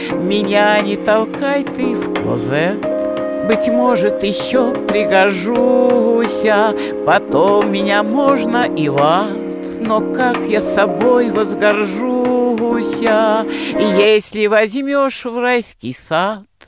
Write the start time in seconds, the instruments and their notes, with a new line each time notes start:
Already playing: tine electric piano F#3 C#4 D#4 F4 A#4
0.09 tine electric piano F3 C#4 D#4 F4 C5, cajon bass
0.16 tine electric piano F#3
0.44 cajon bass
0.79 cajon slap
1.15 cajon slap
1.34 cajon bass
1.47 cajon slap
1.67 cajon bass
1.80 tine electric piano F#3 C#4 D#4 F4 G#4, cajon slap
2.02 cajon bass
2.16 cajon slap
2.50 cajon slap
2.81 tine electric piano G#3 C#4 D#4 F4 A#4, soft synth lead D#5, cajon bass
2.91 tine electric piano C5
3.17 cajon bass
3.52 cajon slap
3.86 soft synth lead C5, cajon slap
4.20 cajon slap
4.40 cajon bass
4.51 tine electric piano G#3 C#4 D#4 F4 G#4, soft synth lead C#5, cajon slap
4.75 cajon bass
4.87 soft synth lead D#5, cajon slap
5.23 cajon slap
5.55 tine electric piano G#3 C#4 D#4 F4 C5, soft synth lead C5, cajon bass
5.90 cajon bass
6.12 soft synth lead G#4
6.24 cajon slap
6.60 cajon slap
6.93 cajon slap
7.13 cajon bass
7.28 tine electric piano G#3 C#4 D#4 F4 A#4, cajon slap
7.48 cajon bass
7.60 tine electric piano D#4 C5, cajon slap
7.80 tine electric piano F4 C#5
7.96 cajon slap
8.17 tine electric piano D#5
8.26 tine electric piano F#3 C#4 D#4 F4 A#4, cajon bass
8.63 cajon bass
8.98 cajon slap
9.34 cajon slap
9.66 cajon slap
9.85 cajon bass
9.97 tine electric piano F#3 C#4 D#4 F4 A#4, cajon slap
10.20 cajon bass
10.34 cajon slap
10.54 tine electric piano F4 C#5
10.66 tine electric piano F#4 D#5, cajon slap
10.89 tine electric piano G#4 F5
10.98 tine electric piano G#3 C#4 D#4 F4 A#4, cajon bass
11.35 cajon bass
11.70 cajon slap
12.06 cajon slap
12.25 cajon bass
12.38 cajon slap
12.58 cajon bass
12.70 tine electric piano G#3 C#4 D#4 F4 A#4, cajon slap
12.93 cajon bass
13.07 cajon slap
13.41 cajon slap
13.72 string section F3 C#4 D#4 C5, tine electric piano G#3 C#4 D#4 F4 C5, soft synth lead D#5